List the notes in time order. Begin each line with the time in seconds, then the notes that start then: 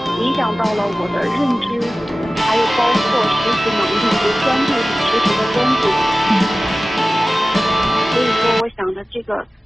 Already playing: C5
0.05 A#1 A#2 F3 A#3 D4 F4 A#4, kick, open hi-hat
0.35 F2 A#3 D4 F4 A#4, kick
0.63 A#1 A#2 F3 A#3 D4 F4 A#4, snare, open hi-hat
0.77 A#3 D4 F4 A#4
0.93 A#1 A#3 D4 F4 A#4, kick
1.07 A#3 D4 F4 A#4
1.21 A#1 G2 D3 G3 A#3 D4 G4, open hi-hat
1.35 G3 A#3 D4 G4
1.50 G2, muted clean electric guitar stroke, kick
1.79 A1 A2 E3 A3 D4 E4 A4, snare
1.94 A3 D4 E4 A4, high tom
2.08 E2 A3 D4 E4 A4, mid tom
2.23 A3 D4 E4 A4, floor tom
2.35 D1 D2 A2 D3 A3 E4 A4 E5, kick, crash
2.39 D6
2.51 D3 A3 E4
2.65 A2 D3 A3 E4 C5, crash
2.79 D3 A3 E4
2.93 D1 D2 A2 D3 A3 E4, snare, crash
2.98 D5
3.09 D3 A3 E4
3.22 D1 A2 D3 A3 E4, muted distorted electric guitar stroke, kick, crash
3.37 D3 A3 E4
3.51 D1 A2 D3 A3 E4, kick, crash
3.57 E5
3.66 D3 A3 E4
3.80 D1 A2 D3 A3 E4, crash
3.93 D3 A3 E4
3.98 snare
4.09 D1 D2 A2 D3 A3 E4, snare, crash
4.14 F5
4.24 D3 A3 E4
4.37 D1 A2 D3 A3 E4, crash
4.42 E5
4.51 D3 A3 E4, kick
4.65 D1 D2 A2 D3 A3 E4, kick, crash
4.70 D5 F5
4.83 D3 A3 E4
4.95 A2 D3 A3 E4, crash
5.00 D5
5.08 D3 A3 E4
5.24 D1 D2 A2 D3 A3 E4, snare, crash
5.30 C5
5.39 D3 A3 E4
5.53 D1 A2 D3 A3 E4, muted distorted electric guitar stroke, kick, crash
5.58 D5
5.68 D3 A3 E4
5.82 D1 A2 D3 A3 E4 A4, kick, crash
5.97 D3 A3 E4
6.10 D1 A2 D3 A3 E4, crash
6.24 D3 A3 E4, snare
6.38 D1 D2 A2 D3 A3 E4, snare, crash
6.55 D3 A3 E4
6.67 D1 A2 D3 A3 E4, crash
6.82 D3 A3 E4, kick
6.96 A1 A2 E3 A3 C4 E4 A4 E5 C6, kick, crash
7.12 A3 C4 E4 A4
7.24 A3 C4 E4 A4 C5, crash
7.39 A3 C4 E4 A4
7.54 A1 A2 E3 A3 C4 E4 A4 D5, snare, crash
7.69 A3 C4 E4 A4
7.82 A1 A3 C4 E4 A4, muted distorted electric guitar stroke, kick, crash
7.96 A3 C4 E4 A4
8.11 A1 A3 C4 E4 A4 E5, kick, crash
8.26 A3 C4 E4 A4
8.38 A1 A3 C4 E4 A4, crash
8.53 A3 C4 E4 A4, snare